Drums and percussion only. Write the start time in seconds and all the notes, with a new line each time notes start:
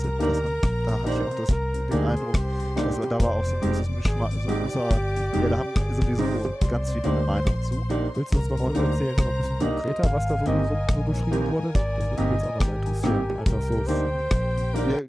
0.04 closed hi-hat
0.20 closed hi-hat
0.46 closed hi-hat
0.63 kick, cross-stick, closed hi-hat
0.89 closed hi-hat
1.07 closed hi-hat, high bongo
1.31 closed hi-hat
1.49 kick, closed hi-hat, high bongo
1.74 closed hi-hat
1.92 closed hi-hat
2.17 closed hi-hat
2.34 kick, cross-stick, closed hi-hat, high bongo
2.60 closed hi-hat
2.77 cross-stick, closed hi-hat, low bongo
3.02 closed hi-hat, high bongo
3.20 kick, closed hi-hat, high bongo
3.46 closed hi-hat
3.63 closed hi-hat
4.05 kick, cross-stick, closed hi-hat
4.31 closed hi-hat
4.49 closed hi-hat, high bongo
4.91 kick, closed hi-hat, high bongo
5.16 closed hi-hat
5.34 closed hi-hat
5.76 kick, cross-stick, closed hi-hat, high bongo
6.01 kick, closed hi-hat
6.19 open hi-hat, low bongo
6.43 closed hi-hat, high bongo
6.61 kick, closed hi-hat, high bongo
6.87 closed hi-hat
7.04 closed hi-hat
7.47 kick, cross-stick, closed hi-hat
7.72 closed hi-hat
7.90 closed hi-hat, high bongo
8.15 closed hi-hat
8.32 kick, closed hi-hat, high bongo
8.57 closed hi-hat
8.75 closed hi-hat
9.18 kick, cross-stick, closed hi-hat, high bongo
9.43 closed hi-hat
9.60 closed hi-hat, low bongo
9.88 high bongo
10.03 kick, closed hi-hat, high bongo
10.29 closed hi-hat
10.46 closed hi-hat
10.89 kick, cross-stick, closed hi-hat
11.15 closed hi-hat
11.33 closed hi-hat, high bongo
11.75 kick, closed hi-hat, high bongo
12.01 closed hi-hat
12.18 closed hi-hat
12.43 closed hi-hat
12.60 kick, cross-stick, closed hi-hat, high bongo
12.86 closed hi-hat
13.03 cross-stick, closed hi-hat, low bongo
13.30 high bongo
13.46 kick, closed hi-hat, high bongo
13.72 closed hi-hat
13.89 closed hi-hat
14.31 kick, cross-stick, closed hi-hat
14.57 closed hi-hat
14.75 closed hi-hat, high bongo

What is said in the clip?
sind. Das da hatte ich auch das den Eindruck, dass da war auch so ein großes Mischma so ein großer ja, da haben sowieso ganz viele eine Meinung zu. Willst du uns noch und, kurz erzählen, noch ein bisschen konkreter, was da so, so, so geschrieben wurde? Das würde mich jetzt auch noch mal interessieren. Einfach so ja,